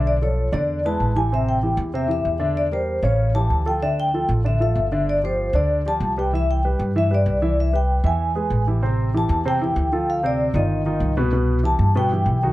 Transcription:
<<
  \new Staff \with { instrumentName = "Vibraphone" } { \time 4/4 \key c \major \tempo 4 = 192 d''8 des''4 d''4 a''4 gis''8 | e''8 g''4 r8 e''8 e''4. | d''8 c''4 des''4 a''4 g''8 | e''8 g''4 r8 e''8 e''4. |
d''8 c''4 d''4 a''4 g''8 | e''8 g''4 r8 e''8 d''4. | e''8 g''4 aes''2 r8 | r4 a''4 g''2 |
f''8 d''4 ees''2 r8 | r4 a''4 g''2 | }
  \new Staff \with { instrumentName = "Grand piano" } { \time 4/4 \key c \major <d d' d''>8 <f f' a'>4 <d d' d''>4 <gis e' b'>4 <e e' g'>8 | <c c' c''>4 <e e' g'>4 <c c' c''>8 <e e' g'>4 <d d' d''>8~ | <d d' d''>8 <g g' bes'>4 <des des' des''>4 <e e' g'>4 <f f' a'>8 | <d d' d''>4 <f f' a'>4 <d d' d''>8 <f f' a'>4 <d d' d''>8~ |
<d d' d''>8 <f f' g'>4 <d d' d''>4 <f f' g'>4 <g g' b'>8 | <e e' e''>4 <g g' b'>4 <e e' e''>8 <g g' b'>4 <e e' e''>8~ | <e e' e''>8 <g g' b'>4 <e e' e''>4 <gis gis' b'>4 <e e' g'>8 | <c c' c''>4 <e e' g'>4 <c c' c''>8 <e e' g'>4 <f f' a'>8~ |
<f f' a'>8 <c c' c''>4 <ees ees' f'>4 <dis dis' f'>4 <b, b b'>8 | <b, b b'>4 <e e' g'>4 <b, b b'>8 <e e' g'>4 <ees ees' fis'>8 | }
  \new Staff \with { instrumentName = "Upright bass" } { \clef bass \time 4/4 \key c \major b,,4. e,4. a,,4~ | a,,4. e,4. e,4~ | e,4. a,,4. d,4~ | d,4. a,,4. g,,4~ |
g,,4. d,4. c,4~ | c,4. g,4. c,4~ | c,4. e,4. a,,4~ | a,,4. e,4. d,4~ |
d,4. g,,4. c,4~ | c,4. g,4. b,,4 | }
>>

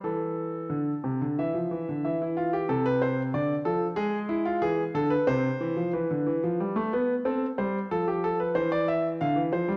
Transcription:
<<
  \new Staff \with { instrumentName = "Grand piano" } { \time 3/4 \key a \minor \tempo 4 = 92 a'2 e''4 | e''16 e'16 f'16 g'16 a'16 b'16 c''8 d''8 a'8 | gis'8 e'16 f'16 gis'8 a'16 b'16 c''4 | b'2 a'8 c''8 |
a'16 g'16 a'16 b'16 c''16 d''16 e''8 f''8 c''8 | }
  \new Staff \with { instrumentName = "Grand piano" } { \clef bass \time 3/4 \key a \minor e4 d8 c16 d16 e16 f16 e16 d16 | e4 c4 d8 f8 | gis4 e8 d8 c8 e16 f16 | e16 d16 e16 f16 g16 a16 b8 c'8 g8 |
f4 e4 d16 e16 f16 g16 | }
>>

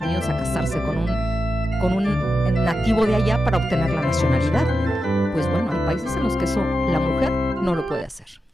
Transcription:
<<
  \new Staff \with { instrumentName = "Pipe organ" } { \time 6/8 \key c \mixolydian \tempo 4. = 60 << { g''16 e''8. d''8 e''4 f''8 | d''8. e''16 f''16 e''16 d''8. f''16 e''16 d''16 | \key c \major c''8. b'16 c''16 a'16 b'8 c''8 b'8 | c''2~ c''8 r8 | } \\ { r2. | r2. | e'16 d'8. c'8 d'4 e'8 | g'16 f'16 e'16 d'16 c'16 d'16 e'8. f'16 g'16 a'16 | } >> }
  \new Staff \with { instrumentName = "Pipe organ" } { \clef bass \time 6/8 \key c \mixolydian <e, e>16 <d, d>16 <c, c>16 <b,, b,>16 <c, c>16 <a,, a,>4.~ <a,, a,>16 | <d, d>16 <b,, b,>8. <a,, a,>8 <b,, b,>4 <c, c>8 | \key c \major <e, e>4. <g, g>8 <f, f>8 <d, d>8 | <c, c>2~ <c, c>8 r8 | }
>>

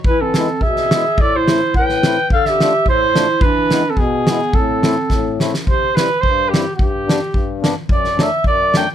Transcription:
<<
  \new Staff \with { instrumentName = "Flugelhorn" } { \time 2/4 \key a \minor \tempo 4 = 107 b'16 a'8. e''4 | d''16 c''8. g''4 | f''16 e''8. c''4 | b'8.~ b'32 a'32 gis'4 |
a'4. r8 | \key c \major c''8 b'8 c''8 g'8 | g'4. r8 | d''8 e''8 d''8 g''8 | }
  \new Staff \with { instrumentName = "Clarinet" } { \time 2/4 \key a \minor e'16 c'8. gis'4 | a'16 e'8. b'4 | a'16 g'8. e'4 | d'8.~ d'32 c'32 b4 |
c'4. r8 | \key c \major r2 | r2 | r2 | }
  \new Staff \with { instrumentName = "Accordion" } { \time 2/4 \key a \minor << { r8 <gis b e'>8 r8 <gis b e'>8 | r8 <a c' e'>8 r8 <a c' e'>8 | r8 <a d' f'>8 r8 <a d' f'>8 | r8 <gis b e'>8 r8 <gis b e'>8 |
r8 <a c' e'>8 r8 <a c' e'>8 | \key c \major r8 <g c' e'>8 r8 <g c' e'>8 | r8 <g b d'>8 r8 <g b d'>8 | r8 <fis a d'>8 r8 <fis a d'>8 | } \\ { e4 b,4 | a,4 a,4 | d4 a,4 | e4 b,4 |
a,4 a,4 | c4 g,4 | g,4 g,4 | fis,4 fis,4 | } >> }
  \new DrumStaff \with { instrumentName = "Drums" } \drummode { \time 2/4 bd8 sn8 bd16 sn16 sn8 | bd8 sn8 bd16 sn16 sn8 | bd16 sn16 sn8 bd8 sn8 | bd8 sn8 bd8 sn8 |
bd8 sn8 <bd sn>8 sn16 sn16 | bd8 sn8 bd8 sn8 | bd8 sn8 bd8 sn8 | bd16 sn16 sn8 bd8 sn8 | }
>>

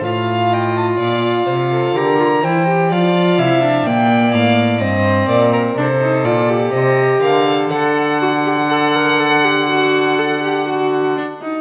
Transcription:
<<
  \new Staff \with { instrumentName = "Violin" } { \time 4/4 \key d \phrygian \tempo 4 = 62 f''8 g''16 a''16 f''4 bes''8 g''8 f''4 | g''8 f''8 ees''8 d''16 bes'16 c''8 d''8 ees''8 f''8 | fis''2.~ fis''8 r8 | }
  \new Staff \with { instrumentName = "Violin" } { \time 4/4 \key d \phrygian f''8 ees''8 d''8 c''16 a'16 bes'8 c''8 d''8 e''8 | d''4 c''8 bes'8 a'4 c''8 bes'16 a'16 | fis''2.~ fis''8 r8 | }
  \new Staff \with { instrumentName = "Viola" } { \time 4/4 \key d \phrygian f'2 g'16 f'16 e'16 g'16 f'8 e'16 d'16 | bes4 c'4 d'16 ees'16 f'16 g'4~ g'16 | a'8 fis'16 g'16 a'16 bes'16 a'16 g'16 fis'8 a'16 g'16 fis'8 d'16 ees'16 | }
  \new Staff \with { instrumentName = "Cello" } { \clef bass \time 4/4 \key d \phrygian a,4 bes,8 c8 d8 e8 f8 c8 | bes,8 a,8 g,8 bes,8 c8 bes,8 c8 d8 | d2.~ d8 r8 | }
>>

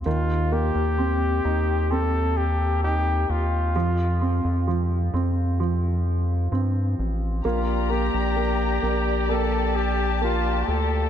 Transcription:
<<
  \new Staff \with { instrumentName = "String section" } { \time 4/4 \key bes \major \tempo 4 = 65 << { r1 | r1 | bes''2 a''2 | } \\ { r1 | r1 | <g' d''>1 | } >> }
  \new Staff \with { instrumentName = "Flugelhorn" } { \time 4/4 \key bes \major f'8 g'4. a'8 g'8 g'8 f'8~ | f'4 r2. | f'8 g'4. a'8 g'8 f'8 a'8 | }
  \new Staff \with { instrumentName = "Grand piano" } { \time 4/4 \key bes \major ees8 bes8 c'8 ees'8 c'4 ees'4 | f8 c'8 f8 c'8 f4 c'4 | bes8 bes8 bes8 bes8 bes4 bes4 | }
  \new Staff \with { instrumentName = "Analog synth bass" } { \clef bass \time 4/4 \key bes \major ees,8. ees,8. ees,2 ees,8 | f,8. f,8. f,4. g,8 a,,8 | bes,,8. bes,,8. bes,,2 d,8 | }
>>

